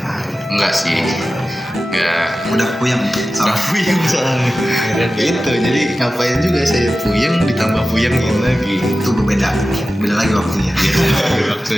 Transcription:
0.33 0.50 E5 medium
0.51 0.87 E5 medium
0.69 high timbale medium
0.69 long guiro medium
0.86 1.03 G5 medium
1.02 1.28 B3 medium
1.02 1.28 E4 medium
1.02 1.28 G4 medium
1.02 1.12 A5 medium
1.02 high conga medium
1.02 high timbale medium
1.02 short guiro medium
1.22 1.38 G5 medium
1.22 high timbale medium
1.22 short guiro medium
1.39 1.73 G5 medium
1.39 high timbale medium
1.39 long guiro medium
1.74 1.99 B3 medium
1.74 1.99 E4 medium
1.74 1.99 G4 medium
1.74 1.93 E5 medium
1.74 high conga medium
1.74 high timbale medium
1.74 short guiro medium
1.92 2.01 D5 medium
1.92 high timbale medium
1.92 short guiro medium
2.09 3.13 E5 medium
2.09 high timbale medium
2.09 long guiro medium
2.44 2.70 B3 medium
2.44 2.70 E4 medium
2.44 2.70 G4 medium
2.44 high conga medium
2.44 high timbale medium
2.44 short guiro medium
2.63 high timbale medium
2.63 short guiro medium
2.81 high timbale medium
2.81 long guiro medium
2.98 high conga medium
3.15 3.40 B3 medium
3.15 3.40 E4 medium
3.15 3.41 G4 medium
3.15 3.25 E5 medium
3.15 high conga medium
3.15 high timbale medium
3.15 short guiro medium
3.34 3.71 E5 medium
3.34 high timbale medium
3.34 short guiro medium
3.51 high timbale medium
3.51 long guiro medium
3.70 3.88 G5 medium
3.86 4.11 C4 medium
3.86 4.11 E4 medium
3.86 4.12 G4 medium
3.86 4.06 A5 medium
3.86 high conga medium
3.86 high timbale medium
3.86 short guiro medium
4.04 5.96 G5 medium
4.04 high timbale medium
4.04 short guiro medium
4.23 high timbale medium
4.23 long guiro medium
4.57 4.82 C4 medium
4.57 4.82 E4 medium
4.57 4.83 G4 medium
4.57 high conga medium
4.57 high timbale medium
4.57 short guiro medium
4.76 high timbale medium
4.76 short guiro medium
4.93 5.04 C4 medium
4.93 5.04 E4 medium
4.93 5.04 G4 medium
4.93 low conga medium
4.93 high timbale medium
4.93 long guiro medium
5.28 5.40 C4 medium
5.28 5.40 E4 medium
5.28 5.40 G4 medium
5.28 low conga medium
5.28 high timbale medium
5.28 long guiro medium
5.46 5.57 C4 medium
5.46 5.57 E4 loud
5.46 5.57 G4 medium
5.46 low conga medium
5.46 high timbale medium
5.46 long guiro medium
5.63 5.75 C4 medium
5.63 5.75 E4 medium
5.63 5.75 G4 medium
5.63 low conga medium
5.63 high timbale medium
5.63 long guiro medium
6.00 6.08 E5 medium
6.18 6.54 E5 medium
6.35 6.91 E2 medium
6.35 high timbale medium
6.35 long guiro medium
6.52 6.71 F5 medium
6.69 6.94 B3 medium
6.69 6.95 E4 medium
6.69 6.95 G4 medium
6.69 6.86 G5 loud
6.69 high conga medium
6.69 high timbale medium
6.69 short guiro medium
6.87 7.42 E5 loud
6.87 high timbale medium
6.87 short guiro medium
7.05 7.19 B1 medium
7.05 high timbale medium
7.05 long guiro medium
7.40 7.69 G2 medium
7.40 7.65 B3 medium
7.40 7.65 E4 medium
7.40 7.66 G4 medium
7.40 7.57 D5 medium
7.40 high conga medium
7.40 high timbale medium
7.40 low timbale medium
7.40 short guiro medium
7.58 7.74 E5 medium
7.58 high timbale medium
7.58 short guiro medium
7.76 8.32 E2 medium
7.76 7.84 E5 loud
7.76 high timbale medium
7.76 long guiro medium
7.93 8.01 D5 medium
8.11 8.36 B3 medium
8.11 8.36 E4 medium
8.11 8.36 G4 medium
8.11 8.19 E5 medium
8.11 high conga medium
8.11 high timbale medium
8.11 short guiro medium
8.29 8.96 B4 medium
8.29 high timbale medium
8.29 short guiro medium
8.47 8.61 B1 medium
8.47 high timbale medium
8.47 long guiro medium
8.82 9.11 G2 medium
8.82 9.07 B3 medium
8.82 9.07 E4 medium
8.82 9.07 G4 medium
8.82 high conga medium
8.82 low conga medium
8.82 high timbale medium
8.82 short guiro medium
9.00 high timbale medium
9.00 short guiro medium
9.18 9.75 C2 medium
9.18 high timbale medium
9.18 long guiro medium
9.53 9.78 C4 medium
9.53 9.78 E4 medium
9.53 9.78 G4 medium
9.53 high conga medium
9.53 high timbale medium
9.53 short guiro medium
9.71 high timbale medium
9.71 short guiro medium
9.88 10.03 G2 medium
9.88 high timbale medium
9.88 long guiro medium
10.23 10.52 E2 medium
10.23 10.48 C4 medium
10.23 10.48 E4 medium
10.23 10.48 A4 medium
10.23 high conga medium
10.23 high timbale medium
10.23 short guiro medium
10.41 high timbale medium
10.41 short guiro medium
10.59 11.16 C2 medium
10.59 high timbale medium
10.59 long guiro medium
10.77 low conga medium
10.94 11.19 C4 medium
10.94 11.19 E4 medium
10.94 11.19 G4 medium
10.94 high conga medium
10.94 high timbale medium
10.94 short guiro medium
11.12 high timbale medium
11.12 short guiro medium
11.30 11.44 G2 medium
11.30 high timbale medium
11.30 long guiro medium
11.47 11.53 D5 medium

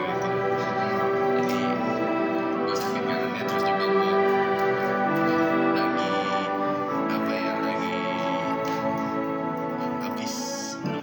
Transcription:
0.00 0.11 F#3 medium
0.00 0.11 D4 soft
0.00 0.11 F#4 medium
0.00 3.79 B4 soft
0.00 0.11 D5 medium
0.00 0.11 F#5 medium
0.00 0.11 B5 medium
0.00 3.17 B5 medium
0.04 2.50 B1 medium
0.04 0.90 G3 medium
0.04 3.10 G3 medium
0.04 1.72 E4 medium
0.04 1.68 G4 loud
0.04 1.69 G4 loud
0.04 0.90 B4 medium
0.04 3.10 C#5 medium
0.04 3.11 E5 medium
0.04 1.69 G5 loud
0.09 1.72 B2 medium
0.09 3.15 G5 medium
0.28 1.92 E4 soft
0.50 2.12 G4 medium
0.71 1.31 E5 medium
0.89 1.71 B3 medium
0.89 1.31 C#5 medium
0.89 2.52 C#6 medium
1.11 2.74 G5 medium
1.31 2.51 B4 medium
1.31 2.32 E5 medium
1.52 3.21 C#5 medium
1.72 3.47 B2 medium
1.72 2.13 A3 medium
1.72 2.52 E4 loud
1.72 2.54 E4 loud
1.72 3.44 G4 medium
1.72 2.54 E5 loud
1.93 3.47 E4 medium
2.13 2.54 G3 medium
2.13 3.83 G4 medium
2.33 2.98 E5 medium
2.52 3.44 A1 medium
2.52 4.22 G3 medium
2.52 3.43 B3 medium
2.52 3.43 B3 loud
2.52 2.97 B4 medium
2.52 3.43 B4 medium
2.52 3.46 C#6 medium
2.75 4.44 G5 medium
2.98 3.40 E5 medium
2.98 3.47 E5 medium
3.22 3.47 C#5 medium
3.41 5.89 G1 medium
3.41 6.94 G2 medium
3.41 6.90 G3 medium
3.41 5.03 E4 medium
3.41 5.01 G4 loud
3.41 5.02 G4 loud
3.41 6.85 B4 medium
3.41 6.90 D5 medium
3.41 4.22 E5 medium
3.41 5.05 G5 loud
3.41 6.86 G5 medium
3.63 5.24 D4 medium
3.84 5.46 G4 medium
4.05 4.64 D5 medium
4.24 5.93 B3 medium
4.24 4.65 D5 medium
4.24 5.92 B5 medium
4.65 5.06 C#5 medium
4.65 5.68 D5 medium
4.85 6.64 B4 medium
5.05 6.94 D3 medium
5.05 5.48 D4 medium
5.05 5.93 E4 loud
5.05 5.78 E4 loud
5.05 6.86 B4 medium
5.05 5.93 E5 loud
5.25 6.93 D4 medium
5.47 5.93 C#4 medium
5.47 6.94 G4 medium
5.69 6.39 D5 medium
5.92 6.90 B1 medium
5.92 6.40 F#3 medium
5.92 6.01 D4 medium
5.92 6.90 D4 medium
5.92 6.89 D4 medium
5.92 6.88 D5 medium
5.92 6.94 B5 medium
6.01 6.10 E4 medium
6.10 6.19 D4 medium
6.16 6.28 E4 medium
6.16 6.94 G5 medium
6.29 6.38 D4 medium
6.37 6.89 G3 medium
6.37 6.46 E4 medium
6.37 6.94 D5 medium
6.46 6.90 D4 medium
6.65 6.94 B4 medium
6.89 10.58 A1 medium
6.89 10.80 A2 medium
6.89 10.49 E3 medium
6.89 7.79 A3 medium
6.89 10.33 C#4 medium
6.89 10.37 C#4 medium
6.89 7.79 E4 medium
6.89 10.46 A4 medium
6.89 10.37 C#5 medium
6.89 10.62 C#5 medium
6.89 10.49 E5 medium
6.89 10.45 A5 medium
7.16 9.17 A3 soft
7.41 8.66 E4 medium
7.65 8.41 A4 medium
7.91 9.38 A3 medium
7.91 9.88 A5 medium
8.16 10.11 E5 medium
8.42 9.64 A4 medium
8.67 9.40 E4 soft
8.93 10.87 E3 medium
9.18 11.01 A3 soft
9.42 10.37 B3 medium
9.42 10.59 E4 medium
9.65 10.36 A4 medium
9.89 11.01 A5 medium
10.13 10.87 E5 medium
10.37 10.84 C#4 medium
10.37 11.01 A4 medium
10.60 10.87 E4 soft
10.83 11.01 D2 medium
10.83 11.01 D3 medium
10.83 11.01 F#3 medium
10.83 11.01 A3 medium
10.83 11.01 D4 medium
10.83 11.01 F#4 medium
10.83 11.01 A4 medium
10.83 11.01 D5 medium

